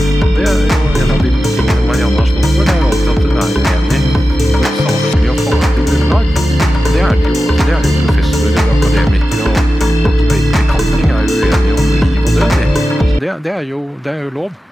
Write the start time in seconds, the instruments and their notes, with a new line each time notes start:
Already playing: detuned saw bass G1, tonewheel organ G3 A#3 A4
0.21 kalimba A4, kick, cross-stick, darbuka tek
0.36 detuned saw bass G1, kalimba D4, darbuka ka
0.45 open hi-hat, darbuka tek
0.71 kick, clap, darbuka tek
0.85 detuned saw bass D1, darbuka dum
0.95 kalimba F4, cross-stick, mid tom, open hi-hat
1.09 kalimba C4, darbuka tek
1.20 detuned saw bass C2, tonewheel organ G3 E4 C5, kalimba D4, kick
1.34 darbuka tek
1.44 kalimba A4, mid tom, open hi-hat, darbuka ka
1.59 detuned saw bass C2, cross-stick, darbuka tek
1.69 kalimba A4, kick, clap
1.84 kalimba D4
1.93 detuned saw bass C2, tonewheel organ G3 E4 C5, open hi-hat, darbuka ka, darbuka tek
2.18 kick, cross-stick, darbuka tek
2.33 detuned saw bass C2
2.43 kalimba E4, open hi-hat, darbuka ka, darbuka tek, darbuka dum
2.57 kalimba C4
2.67 kalimba D4, kick, clap
2.81 detuned saw bass G1, darbuka ka, darbuka tek
2.92 kalimba A4, cross-stick, open hi-hat
3.07 darbuka tek
3.16 detuned saw bass C2, tonewheel organ G3 E4 C5, kalimba A4, kick
3.30 kalimba D4, darbuka tek
3.41 mid tom, open hi-hat, darbuka ka
3.56 detuned saw bass C2, cross-stick
3.66 kick, clap, darbuka tek
3.90 detuned saw bass C2, tonewheel organ G3 E4 C5, kalimba E4, open hi-hat, darbuka ka, darbuka tek, darbuka dum
4.05 kalimba C4
4.15 kalimba D4, kick, cross-stick, reverse cymbal, darbuka tek
4.29 detuned saw bass C2, darbuka ka
4.40 kalimba A4, mid tom, open hi-hat
4.54 darbuka tek
4.64 clap
4.78 kalimba C5, darbuka tek, darbuka dum
4.89 tonewheel organ G3 E4 C5, cross-stick, mid tom, open hi-hat
5.03 kalimba A4, darbuka tek
5.13 detuned saw bass D2, tonewheel organ F3 D4 C5, kalimba D4, kick, darbuka tek
5.38 kalimba A4, mid tom, open hi-hat, darbuka ka
5.52 detuned saw bass D2, cross-stick, darbuka tek
5.62 kalimba A4, kick, clap
5.77 kalimba D4, darbuka tek
5.87 detuned saw bass D2, tonewheel organ F3 D4 C5, open hi-hat, darbuka ka
6.01 darbuka tek
6.12 kick, cross-stick
6.26 detuned saw bass D2
6.36 kalimba F4, open hi-hat, darbuka ka, darbuka tek, darbuka dum
6.51 kalimba C4
6.61 kalimba D4, kick, clap, darbuka tek
6.75 detuned saw bass A1, darbuka ka
6.85 kalimba A4, cross-stick, open hi-hat, darbuka tek
7.10 detuned saw bass D2, tonewheel organ F3 D4 C5, kalimba A4, kick
7.25 kalimba D4, darbuka tek
7.35 open hi-hat
7.49 detuned saw bass D2, cross-stick, darbuka tek
7.59 kick, clap
7.74 darbuka tek
7.83 detuned saw bass D2, tonewheel organ F3 D4 C5, kalimba F4, open hi-hat, darbuka ka, darbuka dum
7.98 kalimba C4
8.08 kalimba D4, kick, cross-stick, darbuka tek
8.23 detuned saw bass D2, darbuka ka
8.33 kalimba A4, open hi-hat, darbuka tek
8.58 kalimba A4, kick, clap, darbuka tek
8.71 detuned saw bass A1, kalimba D4, darbuka dum
8.82 cross-stick, mid tom, open hi-hat
8.97 darbuka tek
9.07 detuned saw bass A1, tonewheel organ E3 C4 A4, kick
9.21 darbuka tek
9.31 kalimba E4, mid tom, open hi-hat, darbuka ka
9.46 detuned saw bass A1, kalimba C4, cross-stick, darbuka tek
9.56 kalimba D4, kick, clap
9.81 detuned saw bass A1, tonewheel organ E3 C4 A4, kalimba A4, open hi-hat, darbuka ka, darbuka tek
10.05 kalimba A4, kick, cross-stick, darbuka tek
10.20 detuned saw bass A1, kalimba D4
10.30 open hi-hat, darbuka ka, darbuka tek, darbuka dum
10.54 kick, clap
10.69 detuned saw bass E1, darbuka ka, darbuka tek
10.79 kalimba E4, cross-stick, open hi-hat
10.93 kalimba C4, darbuka tek
11.03 detuned saw bass A1, tonewheel organ E3 C4 A4, kalimba D4, kick
11.18 darbuka tek
11.28 kalimba A4, open hi-hat
11.43 detuned saw bass A1, cross-stick
11.52 kalimba A4, kick, clap, darbuka tek
11.67 kalimba D4
11.77 detuned saw bass A1, tonewheel organ E3 C4 A4, open hi-hat, darbuka ka, darbuka tek, darbuka dum
12.02 kick, cross-stick, darbuka tek
12.16 detuned saw bass A1, darbuka ka
12.26 kalimba E4, mid tom, open hi-hat
12.41 kalimba D5, darbuka tek
12.51 kalimba C5, kick, clap
12.65 detuned saw bass E1, darbuka tek, darbuka dum
12.75 kalimba D4, cross-stick, mid tom, open hi-hat
12.90 kalimba D4, darbuka tek
12.99 detuned saw bass G1, tonewheel organ G3 A#3 A4, kalimba A4, kick, darbuka tek
13.15 kalimba D4